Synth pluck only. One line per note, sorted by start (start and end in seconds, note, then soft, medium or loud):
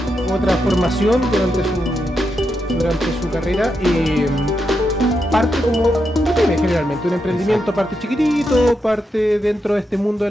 0.07 0.16 B3 medium
0.18 0.26 B4 medium
0.39 0.49 B3 loud
0.49 0.54 D5 medium
0.70 0.80 B3 medium
0.81 0.89 B3 medium
1.02 1.07 F#4 medium
1.23 1.33 B5 medium
1.33 1.43 B4 medium
1.54 1.63 F#4 medium
1.65 1.73 F#4 medium
1.86 1.95 B3 medium
1.96 2.05 B3 medium
2.17 2.22 G4 medium
2.38 2.43 G4 loud
2.49 2.57 A4 medium
2.70 2.80 B3 loud
2.80 2.85 B4 medium
3.01 3.10 B3 medium
3.12 3.20 B3 medium
3.33 3.38 G4 medium
3.54 3.59 G4 loud
3.64 3.73 A4 medium
3.85 3.95 B3 loud
3.96 4.01 B4 medium
4.16 4.26 B3 medium
4.27 4.36 B3 medium
4.48 4.53 G4 medium
4.69 4.74 G4 loud
4.79 4.88 A4 medium
5.00 5.10 B3 loud
5.11 5.16 F5 medium
5.32 5.41 D#4 medium
5.42 5.51 D#4 medium
5.63 5.69 A#4 medium
5.84 5.90 A#4 loud
5.95 6.03 D#5 medium
6.16 6.26 D#4 loud
6.26 6.31 F5 medium
6.47 6.56 D#4 medium
6.58 6.66 D#4 medium
8.46 8.55 D4 medium
8.68 8.71 A4 medium